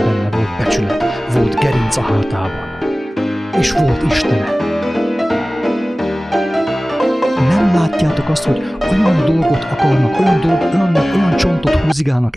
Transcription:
honky-tonk piano
Already playing: G#3 A#3 C4 E4 F#4 C5
0.33 F2
0.66 G#3 A#3 D#4 F4 G4 D#5
0.90 D#4 D#5
1.00 C2 F4 F5
1.35 G#3 A#3 D#4 F4 G4
1.57 A4 A5
1.72 A1
2.07 A3 C#4 D#4 G4
2.45 E1
2.82 A3 C#4 D#4 G4
3.17 G#2 C4
3.53 G#3 A#3 C4 G4 G5
3.75 F4 F5
3.88 D#2
4.11 D#4 D#5
4.23 G#3 A#3 C4 G4
4.47 D4 D5
4.60 E2 G#3
4.82 B3 B4
4.95 G#3 A#3 D4 E4
5.19 E4 E5
5.30 B1 A#3 A#4
5.63 G#3 A#3 B3 D4 E4 B4
5.99 D#2 G3
6.32 G3 D4 D#4 F4 G4 G5
6.54 E4 E5
6.67 C2
6.89 D4 D5
7.00 A#3 C4 E4 C5
7.22 C4 C5
7.37 F2
7.58 F4 F5
7.73 G#3 D#4 F4
7.93 D#4 D#5
8.07 A#1 D4 D5
8.45 G#3 A#3 B3 D4
8.81 D#2 D#4 D#5
9.06 C4 C5
9.17 G3 D4 D#4 D5
9.22 D4
9.42 F4 F5
9.54 A#1
9.79 G4 G5
9.91 G3 D4 D#4
10.14 G#4 G#5
10.22 D2 F5 G5
10.28 G4
10.49 F4 F5
10.61 F3 C4 D4 F4 F5
10.95 C#2 C#4 C#5
11.32 G3 B3 C#4 F4
11.67 C2 D#4 D#5

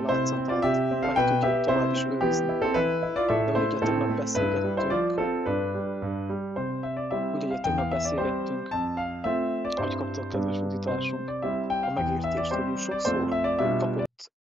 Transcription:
grand piano
0.09 C3 E4 C5
0.37 C4
0.49 F4 D5
0.62 C3 G4 E5
0.91 C4
1.03 A4 F5
1.16 B2 B4 G5
1.43 B3 G4 E5
1.68 C3 E4 C5
1.96 C4
2.21 E3 B3 G4
2.49 E4
2.62 C4 A4
2.74 E3 E4 B4
3.03 E4
3.16 F4 D5
3.28 A2 A4 E5
3.55 A3 E4 C5
3.82 A2 C4 A4
4.09 A3
4.35 G2 E4 B4
4.64 G3
4.77 E4 C5
4.90 F3 F4 D5
5.18 C4 F4 A4
5.46 G2 D4 B4
5.75 G3
6.02 G2
6.29 G3
6.56 C3 C5
6.83 E5
6.97 D5
7.11 G3 C4 E4 E5
7.51 F5
7.64 E2 G5
7.78 F5
7.91 E5
8.05 D5
8.18 G3 C4 G4 C5
8.71 F2 A5
8.97 F5
9.24 A3 C4 F4 E5
9.65 D5
9.78 G2 G3 C4 E4 C5
10.33 G2 G3 B3 D4
10.87 C3 C5
11.28 D5
11.42 G3 C4 E4 E5
11.70 G5
11.83 F5
11.97 E2 G5
12.24 E5
12.37 D5
12.51 G3 C4 G4 C5
12.91 D5
13.05 F2 A3 C4 F4 C5
13.32 E5
13.44 D5
13.59 B2 G3 D4 F4 E5
13.99 D5

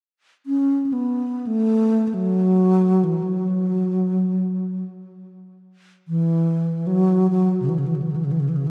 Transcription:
bass flute
0.46 C#4
0.85 C#4
0.93 B3
1.47 A3
2.08 A3
2.14 F#3
3.04 E3
3.23 F#3
6.08 E3
6.87 F#3
7.30 F#3
7.62 C#3
7.69 E3
7.78 C#3
7.87 E3
7.95 C#3
8.02 E3
8.11 C#3
8.16 E3
8.25 C#3
8.32 E3
8.40 C#3
8.49 E3
8.56 C#3

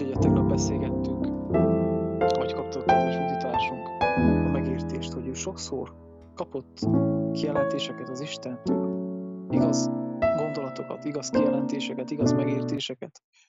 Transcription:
grand piano
Already playing: G2 F3 G3 A#3 F4 A4 A#4 D5
0.15 C2 G2
0.19 D3 E3
0.24 G3 A#3
0.88 C4
1.22 D4
1.50 F2 E3 A4
1.54 G3 G4 E5
1.61 A3
2.21 A4 C5 F5
2.87 F3 A3 C5 E5 G5
3.54 A5
4.01 B4 D5 G#5
4.17 E2
4.21 E3 G#3
4.28 D4
6.82 A2 E3
6.94 C#4
7.55 C#5
8.65 F#3 A3 C#4 A4
9.50 C3 A#3
9.57 D4 E4
10.22 E5
11.33 A#3 C4 D4 C5
12.21 B2 A3
12.26 D4

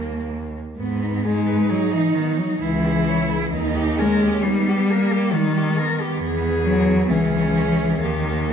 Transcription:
cello
Already playing: D#2 A#3
0.78 G#2 B3
1.02 D#4
1.23 G#3 D#4 G#4
1.47 B4
1.69 F#3 G#4
1.93 E3 D#4
2.14 D#3 B3
2.37 F#3 D#4
2.60 C#2 E3 E4
2.85 G#4
3.08 C#5
3.29 G#4
3.51 D#2 D#4
3.75 G4
3.96 G#3 C#4 A#4
4.22 G4
4.42 G3 B3 D#4
4.68 G4
4.91 A#3 A#4
5.12 G4
5.32 D#3 G3
5.36 D#4
5.56 G4
5.78 B3 A#4
6.01 G4
6.21 E2 G#4
6.65 F#3
7.08 C#2 E3 C#4 G#4
8.01 D#2 D#3 A#3 G4
8.50 A#4

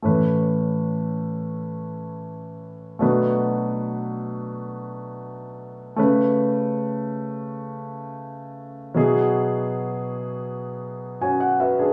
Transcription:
grand piano
0.02 A2 E3 A3 C#4 B4
2.99 B2 F#3 A3 D4 B4
5.96 C#3 A3 C#4 B4
8.94 B2 F#3 E4 G#4
11.21 C#4 F#4 G#5
11.40 F#5
11.60 F#4 B4 E5
11.79 D4 G#4

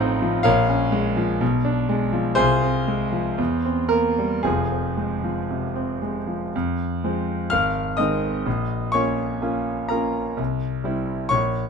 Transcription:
grand piano
Already playing: A1 A2 F3 D#4 F4 A4 C5 D#5 F#5
0.00 C4
0.22 F3
0.43 A#1 A#4 C#5 F5
0.69 C#4
0.92 G#3
1.17 F3
1.41 B1
1.65 D4
1.89 G#3
2.13 F3
2.35 C2 F4 G#4 C5
2.62 C4
2.88 G#3
3.12 F3
3.38 E2
3.65 C4
3.89 A#3 A#4
4.18 G3
4.43 F1 F2 C4 F4 G#4
4.72 C4
4.97 G#3
5.24 F3
5.50 C3
5.76 C4
6.02 G#3
6.27 F3
6.56 F2
7.04 F3 G#3 C4
7.50 G#1 F5 F6
7.97 D#3 G#3 C4 D#5 D#6
8.46 A#1
8.92 A#3 C#4 F4 C#5 C#6
9.42 A#3 C#4 F4
9.89 A#3 C#4 F4 A#4 A#5
10.37 C2
10.84 G3 C4 E4
11.29 A#1 C#5 C#6

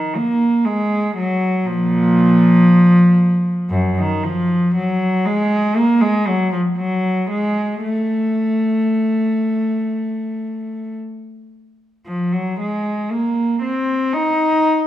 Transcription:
cello
Already playing: D#3
0.16 A#3
0.65 G#3
1.17 F#3
1.66 A#2 F3
3.70 F#2
3.98 D#3
4.24 F3
4.75 F#3
5.25 G#3
5.77 A#3
6.01 G#3
6.27 F#3
6.52 F3
6.77 F#3
7.30 G#3
7.83 A3
12.06 F3
12.32 F#3
12.60 G#3
13.11 A#3
13.62 C4
14.13 D#4

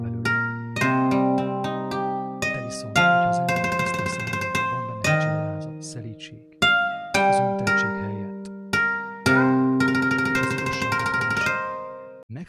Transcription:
guzheng
Already playing: A#2 A#4 F5
0.25 A#4
0.76 D#5
0.81 C3 C5
1.11 G3
1.38 C4
1.64 D#4
1.91 G4
2.42 D#5
2.96 F3 F5
3.48 C5
3.56 C5
3.64 C5
3.72 C5
3.79 C5
3.86 C5
3.94 C5
3.98 C5
4.06 C5
4.12 C5
4.19 C5
4.27 C5
4.33 C5
4.41 C5
4.55 C5
5.04 D#3 D#5
6.62 F5
6.94 D#5
7.14 G3 G5
7.67 A#4
8.73 A#4
9.26 C3 C5
9.80 A#4
9.88 A#4
9.95 A#4
10.02 A#4
10.11 A#4
10.18 A#4
10.25 A#4
10.35 C5
10.43 C5
10.50 C5
10.58 C5
10.66 C5
10.73 C5
10.82 C5
10.92 A#4
10.99 A#4
11.06 A#4
11.14 A#4
11.21 A#4
11.30 A#4
11.37 A#4
11.41 D#5
11.46 C5

